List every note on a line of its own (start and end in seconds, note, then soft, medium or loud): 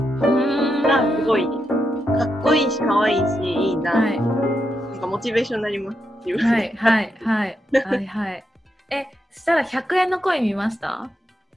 0.00 0.16 C2 medium
0.21 0.47 A#3 soft
0.21 0.47 C4 soft
0.21 0.47 D4 soft
0.21 0.47 D#4 medium
0.21 0.80 G4 medium
0.21 0.80 A#4 medium
0.21 0.80 D5 medium
0.57 0.83 A#3 medium
0.57 0.84 C4 soft
0.57 0.84 D4 soft
0.57 0.83 D#4 medium
0.84 1.18 D#4 medium
0.84 1.18 A#4 medium
0.84 1.18 C5 medium
0.84 1.18 D#5 medium
0.95 1.27 G1 medium
0.95 1.27 G2 medium
1.32 1.58 A#3 soft
1.32 1.58 C4 soft
1.32 1.58 D4 soft
1.32 1.58 D#4 medium
1.70 1.95 A#3 medium
1.70 1.95 C4 medium
1.70 1.95 D4 soft
1.70 1.96 D#4 medium
2.07 2.39 G1 medium
2.07 2.39 G2 medium
2.44 2.69 A#3 medium
2.44 2.69 C4 medium
2.44 2.70 D4 soft
2.44 2.70 D#4 medium
2.44 3.03 A#4 medium
2.44 3.03 C5 medium
2.44 3.02 D#5 medium
2.80 3.06 A#3 medium
2.80 3.06 C4 soft
2.80 3.06 D4 soft
2.80 3.07 D#4 medium
3.07 3.41 F4 medium
3.07 3.41 F5 medium
3.17 3.50 G1 medium
3.17 3.50 G2 medium
3.55 3.80 A#3 soft
3.55 3.81 C4 soft
3.55 3.81 D4 soft
3.55 3.81 D#4 medium
3.92 4.18 A#3 medium
3.92 4.18 C4 soft
3.92 4.18 D4 soft
3.92 4.18 D#4 medium
4.17 7.96 A#2 medium
4.24 7.99 A#3 medium
4.29 8.02 C4 medium
4.36 8.05 C#4 medium
4.42 8.08 G#4 medium